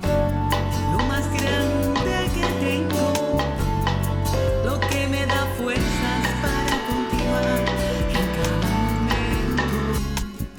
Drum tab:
CC |------|------|------|------|
RD |------|------|------|------|
SD |--r-r-|--r-r-|--r-r-|--r-r-|
BD |o-----|o-----|o-----|o-----|

CC |x-----|------|------|
RD |--x-x-|xxx-x-|x-x-x-|
SD |--r-r-|--r-r-|--r-r-|
BD |o-----|o-----|o-----|